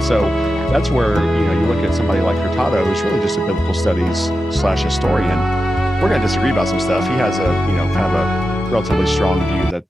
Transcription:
Already playing: fingered electric bass C#2, steel-string acoustic guitar C#3 E3 E4 G#4, grand piano G#3 D#4 E4 C#5, alto saxophone E4, string section G#4 C#5 E5 C#6
0.20 steel-string acoustic guitar E3, grand piano G#3 E4 C#5, alto saxophone E4
0.44 steel-string acoustic guitar G#4
0.67 fingered electric bass B1, steel-string acoustic guitar E4
0.92 steel-string acoustic guitar G#4
1.15 fingered electric bass E2, grand piano B2 G#3 E4 B4, steel-string acoustic guitar E3, alto saxophone G#4, string section B4 B5
1.40 steel-string acoustic guitar E4
1.64 alto saxophone D4, steel-string acoustic guitar G#4
1.87 fingered electric bass E2, steel-string acoustic guitar E4
2.12 grand piano G#3 E4 B4, steel-string acoustic guitar B3, alto saxophone E4
2.36 steel-string acoustic guitar G#4
2.61 steel-string acoustic guitar E4, alto saxophone G#4
2.85 steel-string acoustic guitar G#4
3.09 steel-string acoustic guitar E3, grand piano G#3 E4 G#4
3.34 steel-string acoustic guitar E4
3.58 fingered electric bass E2, steel-string acoustic guitar G#4
3.82 steel-string acoustic guitar E4
4.01 alto saxophone F#4
4.06 grand piano G#3 E4 B4, steel-string acoustic guitar B3, alto saxophone E4
4.31 steel-string acoustic guitar G#4
4.55 fingered electric bass C#2, steel-string acoustic guitar E4, alto saxophone F#4
4.80 steel-string acoustic guitar G#4
5.04 fingered electric bass F#1, steel-string acoustic guitar F#2, grand piano C#3 F#3 C#4 G#4, string section A4 C#5 F#5 C#6
5.11 grand piano A4
5.52 steel-string acoustic guitar F#4
5.77 fingered electric bass F#1, steel-string acoustic guitar C#4
6.01 grand piano F#3 C#4 E4, steel-string acoustic guitar F#3
6.25 steel-string acoustic guitar F#4
6.49 steel-string acoustic guitar C#4, alto saxophone E4
6.74 steel-string acoustic guitar F#4
6.98 steel-string acoustic guitar F#2, grand piano F#3 C#4 E4, alto saxophone F#4, string section G#5
7.21 steel-string acoustic guitar C#4
7.45 fingered electric bass F#1, steel-string acoustic guitar F#4, alto saxophone F#4
7.70 steel-string acoustic guitar C#4
7.93 steel-string acoustic guitar F#3, grand piano F#3 C#4 A4, alto saxophone F#4
8.18 steel-string acoustic guitar F#4
8.42 fingered electric bass A1, steel-string acoustic guitar C#4
8.66 steel-string acoustic guitar F#4
8.90 fingered electric bass D2, grand piano A2 F#3 D4 A4, steel-string acoustic guitar D3, alto saxophone A4, string section D5 F#5 D6
9.14 steel-string acoustic guitar D4
9.38 alto saxophone E4, steel-string acoustic guitar F#4
9.62 fingered electric bass D2, steel-string acoustic guitar D4

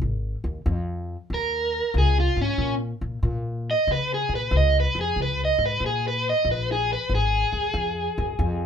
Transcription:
0.02 upright bass G#1
0.44 upright bass D#2
0.66 upright bass F2
1.30 upright bass D#2
1.34 overdriven electric guitar A#4
1.94 upright bass C#2
1.98 overdriven electric guitar G#4
2.20 overdriven electric guitar F4
2.37 upright bass G#2
2.41 overdriven electric guitar C#4
2.58 upright bass A#2
3.01 upright bass A#2
3.23 upright bass A#2
3.71 overdriven electric guitar D#5
3.87 upright bass C#3
3.92 overdriven electric guitar B4
4.14 overdriven electric guitar G#4
4.29 upright bass A#2
4.35 overdriven electric guitar B4
4.51 upright bass C#2
4.57 overdriven electric guitar D#5
4.80 overdriven electric guitar B4
4.95 upright bass F2
5.01 overdriven electric guitar G#4
5.16 upright bass C#2
5.22 overdriven electric guitar B4
5.45 overdriven electric guitar D#5
5.58 upright bass G#2
5.66 overdriven electric guitar B4
5.80 upright bass A#2
5.86 overdriven electric guitar G#4
6.08 overdriven electric guitar B4
6.29 overdriven electric guitar D#5
6.45 upright bass A#1
6.51 overdriven electric guitar B4
6.72 overdriven electric guitar G#4
6.93 overdriven electric guitar B4
7.09 upright bass G#1
7.15 overdriven electric guitar G#4
7.52 upright bass D#2
7.74 upright bass F2
8.18 upright bass F#2
8.39 upright bass F2

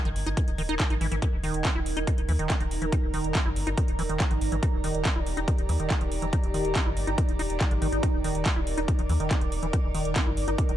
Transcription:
Already playing: analog synth pad D#4 A#4 D#5 G#6
0.05 analog synth bass G1, acid bass D#3, closed hi-hat
0.16 analog synth bass G1, open hi-hat
0.26 analog synth bass G1, acid bass D#4, closed hi-hat
0.37 acid bass D#3, kick, closed hi-hat
0.48 analog synth bass D#1, closed hi-hat
0.58 analog synth bass D#1, acid bass D#3, open hi-hat
0.69 analog synth bass D#1, acid bass D#4, closed hi-hat
0.80 acid bass D#4, kick, clap, closed hi-hat
0.90 analog synth bass G#1, acid bass D#4, closed hi-hat
1.01 analog synth bass G#1, acid bass E3, open hi-hat
1.12 analog synth bass G#1, acid bass E3, closed hi-hat
1.22 acid bass D#3, ambient pad D#4 A#4, kick, closed hi-hat
1.33 analog synth bass D#1
1.44 analog synth bass D#1, acid bass D#3, open hi-hat
1.54 analog synth bass D#1, closed hi-hat
1.65 acid bass E4, kick, clap, closed hi-hat
1.75 analog synth bass D#1, acid bass E4
1.86 analog synth bass D#1, open hi-hat
1.97 analog synth bass D#1, acid bass D#4, closed hi-hat
2.01 analog synth pad A#5
2.07 acid bass D#3, kick, closed hi-hat
2.18 analog synth bass D#1, closed hi-hat
2.29 analog synth bass D#2, acid bass E3, open hi-hat
2.39 analog synth bass D#1, acid bass D#3, closed hi-hat
2.50 acid bass E4, kick, clap, closed hi-hat
2.60 analog synth bass D#1, acid bass D#3, closed hi-hat
2.71 analog synth bass D#1, open hi-hat
2.82 analog synth bass D#1, acid bass E3, analog synth pad D5, closed hi-hat
2.92 acid bass D#3, kick, closed hi-hat
3.03 analog synth bass D#1
3.14 analog synth bass D#1, acid bass D#3, open hi-hat
3.24 analog synth bass D#1, closed hi-hat
3.35 acid bass E4, kick, clap, closed hi-hat
3.46 analog synth bass G1, acid bass E4
3.56 analog synth bass G1, open hi-hat
3.67 analog synth bass G1, acid bass D#4, closed hi-hat
3.78 acid bass D#3, kick, closed hi-hat
3.88 analog synth bass D#1, closed hi-hat
3.99 analog synth bass D#1, acid bass E3, open hi-hat
4.09 analog synth bass D#1, acid bass D#3, closed hi-hat
4.20 acid bass E4, kick, clap, closed hi-hat
4.31 analog synth bass G#1, acid bass D#3, closed hi-hat
4.41 analog synth bass G#1, open hi-hat
4.52 analog synth bass G#1, acid bass E3, closed hi-hat
4.63 acid bass D#3, ambient pad G4, kick, closed hi-hat
4.73 analog synth bass D#1
4.84 analog synth bass D#1, acid bass D#3, open hi-hat
4.95 analog synth bass D#1, closed hi-hat
5.05 acid bass E4, kick, clap, closed hi-hat
5.16 analog synth bass D#1, acid bass E4
5.26 analog synth bass D#1, open hi-hat
5.37 analog synth bass D#1, acid bass D#4, closed hi-hat
5.48 acid bass D#3, kick, closed hi-hat
5.58 analog synth bass D#1, closed hi-hat
5.69 analog synth bass D#2, acid bass E3, open hi-hat
5.80 analog synth bass D#1, acid bass D#3, closed hi-hat
5.90 acid bass E4, kick, clap, closed hi-hat
6.01 analog synth bass D#1, acid bass D#3, closed hi-hat
6.12 analog synth bass D#1, open hi-hat
6.22 analog synth bass D#1, acid bass E3, closed hi-hat
6.33 acid bass D#3, kick, closed hi-hat
6.44 analog synth bass D#1, closed hi-hat
6.54 analog synth bass D#1, acid bass D#3, open hi-hat
6.65 analog synth bass D#1, closed hi-hat
6.75 acid bass E4, kick, clap, closed hi-hat
6.86 analog synth bass G1, acid bass E4
6.97 analog synth bass G1, open hi-hat
7.07 analog synth bass G1, acid bass D#4, closed hi-hat
7.18 acid bass D#3, kick, closed hi-hat
7.29 analog synth bass D#1, closed hi-hat
7.39 analog synth bass D#1, acid bass D#4, open hi-hat
7.50 analog synth bass D#1, closed hi-hat
7.61 acid bass D#3, kick, clap, closed hi-hat
7.71 analog synth bass G#1, acid bass D3, closed hi-hat
7.82 analog synth bass G#1, acid bass D#3, open hi-hat
7.92 analog synth bass G#1, acid bass D#4, closed hi-hat
8.03 acid bass D#3, ambient pad A#4, kick, closed hi-hat
8.14 analog synth bass D#1
8.24 analog synth bass D#1, acid bass D#3, open hi-hat
8.35 analog synth bass D#1, closed hi-hat
8.46 acid bass E4, kick, clap, closed hi-hat
8.56 analog synth bass D#1, acid bass E4
8.67 analog synth bass D#1, open hi-hat
8.78 analog synth bass D#1, acid bass D#4, closed hi-hat
8.82 analog synth pad D6
8.88 acid bass D#3, kick, closed hi-hat
8.99 analog synth bass D#1, acid bass D#3, closed hi-hat
9.09 analog synth bass D#2, acid bass E3, open hi-hat
9.20 analog synth bass D#1, acid bass D#3, closed hi-hat
9.31 acid bass E4, kick, clap, closed hi-hat
9.41 analog synth bass D#1, acid bass D#3, closed hi-hat
9.52 analog synth bass D#1, open hi-hat
9.63 analog synth bass D#1, acid bass E3, closed hi-hat
9.73 acid bass D#3, kick, closed hi-hat
9.84 analog synth bass D#1
9.95 analog synth bass D#1, acid bass D#3, open hi-hat
10.05 analog synth bass D#1, closed hi-hat
10.16 acid bass E4, kick, clap, closed hi-hat
10.26 analog synth bass G1, acid bass E4
10.37 analog synth bass G1, open hi-hat
10.48 analog synth bass G1, acid bass D#4, closed hi-hat
10.58 acid bass D#3, kick, closed hi-hat
10.69 analog synth bass D#1, acid bass D#3, closed hi-hat

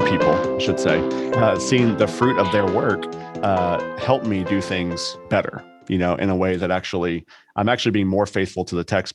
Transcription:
Already playing: analog synth pad F4 D5 A5, grand piano B4
0.10 tine electric piano F3 A3 D4 F4
0.20 analog synth bass D2, grand piano C5, snare, closed hi-hat
0.33 snare
0.44 analog synth bass C2, analog synth pad C3 G3 E4, tine electric piano C4 E4 G4, kick, closed hi-hat
0.66 analog synth bass C2, closed hi-hat
0.78 tine electric piano C4 E4 G4
0.89 tine electric piano C4 E4 G4, snare, closed hi-hat
1.00 analog synth bass C2
1.11 analog synth bass C2, closed hi-hat
1.32 analog synth bass C2, grand piano C5, kick, closed hi-hat
1.56 analog synth bass C2, tine electric piano C4 E4 G4, kick, closed hi-hat
1.67 analog synth bass C2
1.78 analog synth bass C2, snare, closed hi-hat
1.89 tine electric piano C4 E4 A4, mid tom
2.00 analog synth bass E3, analog synth pad E3 B3 G#4, tine electric piano B3 E4 G#4, closed hi-hat
2.22 analog synth bass E2, grand piano B4, kick, closed hi-hat
2.45 analog synth bass E2, closed hi-hat
2.56 tine electric piano B3 E4 G#4
2.66 tine electric piano B3 E4 G#4, grand piano G#4, snare, closed hi-hat
2.79 analog synth bass E2
2.90 analog synth bass E2, closed hi-hat
3.12 analog synth bass E2, closed hi-hat
3.35 analog synth bass E3, tine electric piano B3 E4 G#4, kick, closed hi-hat
3.56 analog synth bass E2, grand piano B4, snare, closed hi-hat
3.68 tine electric piano B3 E4 G#4, mid tom
3.78 analog synth bass E2, grand piano C5, closed hi-hat
4.01 analog synth bass F2, analog synth pad F3 C4 A4, tine electric piano C4 F4 A4, grand piano D5, kick, closed hi-hat
4.25 analog synth bass F2, closed hi-hat
4.35 tine electric piano C4 F4 A4
4.46 tine electric piano C4 F4 A4, grand piano C5, snare, closed hi-hat
4.58 analog synth bass F2
4.69 analog synth bass F2, closed hi-hat
4.91 analog synth bass F2, grand piano C5, kick, closed hi-hat
5.14 analog synth bass F2, tine electric piano C4 F4 A4, kick, closed hi-hat
5.25 analog synth bass F2
5.36 analog synth bass F2, snare, closed hi-hat
5.48 tine electric piano C4 F4 A4, mid tom
5.58 analog synth bass F3, grand piano F5, closed hi-hat
5.81 analog synth bass D2, analog synth pad D3 A3 F4, tine electric piano D4 F4 A4, kick, closed hi-hat
6.04 analog synth bass D2, closed hi-hat
6.15 tine electric piano D4 F4 A4
6.26 tine electric piano D4 F4 A4, closed hi-hat
6.37 analog synth bass D2
6.48 analog synth bass D2, closed hi-hat
6.60 mid tom
6.71 analog synth bass D2, kick, snare, closed hi-hat
6.93 analog synth bass D3, tine electric piano D4 F4 A4, closed hi-hat
7.16 analog synth bass D2, snare, closed hi-hat
7.27 tine electric piano D4 F4 A4, snare
7.38 analog synth bass D2, snare, closed hi-hat
7.49 snare

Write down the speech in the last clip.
people, I should say, uh, seen the fruit of their work uh, help me do things better. You know, in a way that actually I'm actually being more faithful to the text